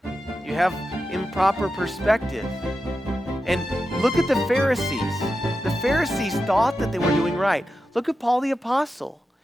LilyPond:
<<
  \new Staff \with { instrumentName = "Violin section" } { \time 4/4 \key d \minor \tempo 4 = 138 f''4 a''4 g''4 f''8 bes''8 | a''8 g''8 e''2~ e''8 r8 | a''4 c'''4 bes''8 d'''8 c'''8 bes''8 | a''4 a''4 g''8. e''16 cis''4 |
d''8 r2. r8 | }
  \new Staff \with { instrumentName = "Violin section" } { \time 4/4 \key d \minor <f' f''>8 <f' f''>8 <f' f''>8 <f' f''>8 <f' f''>8 <f' f''>8 <f' f''>8 <f' f''>8 | <g' c''>8 <g' c''>8 <g' c''>8 <g' c''>8 <g' c''>8 <g' c''>8 <g' c''>8 <g' c''>8 | <a' c''>8 <a' c''>8 <a' c''>8 <a' c''>8 <g' bes'>8 <g' bes'>8 <g' bes'>8 <g' bes'>8 | <e' g'>8 <e' g'>8 <e' g'>8 <e' g'>8 <e' g'>8 <e' g'>8 <e' g'>8 <e' g'>8 |
<f' a'>8 r2. r8 | }
  \new Staff \with { instrumentName = "Viola section" } { \time 4/4 \key d \minor <a d'>8 <a d'>8 <a d'>8 <a d'>8 <a d'>8 <a d'>8 <a d'>8 <a d'>8 | <c' e'>8 <c' e'>8 <c' e'>8 <c' e'>8 <c' e'>8 <c' e'>8 <c' e'>8 <c' e'>8 | <c' f'>8 <c' f'>8 <c' f'>8 <c' f'>8 <g d'>8 <g d'>8 <g d'>8 <g d'>8 | <g cis'>8 <g cis'>8 <g cis'>8 <g cis'>8 <g cis'>8 <g cis'>8 <g cis'>8 <g cis'>8 |
<f d'>8 r2. r8 | }
  \new Staff \with { instrumentName = "Cello section" } { \clef bass \time 4/4 \key d \minor d,8 d,8 d,8 d,8 d,8 d,8 d,8 d,8 | c,8 c,8 c,8 c,8 c,8 c,8 c,8 c,8 | f,8 f,8 f,8 f,8 g,8 g,8 g,8 g,8 | a,8 a,8 a,8 a,8 a,8 a,8 a,8 a,8 |
d8 r2. r8 | }
  \new Staff \with { instrumentName = "Double bass section" } { \clef bass \time 4/4 \key d \minor d,8 d,8 d,8 d,8 d,8 d,8 d,8 d,8 | c,8 c,8 c,8 c,8 c,8 c,8 c,8 c,8 | f,,8 f,,8 f,,8 f,,8 g,,8 g,,8 g,,8 g,,8 | a,,8 a,,8 a,,8 a,,8 a,,8 a,,8 a,,8 a,,8 |
d,8 r2. r8 | }
>>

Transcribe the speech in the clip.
You have improper perspective. And look at the Pharisees. The Pharisees thought that they were doing right. Look at Paul the Apostle.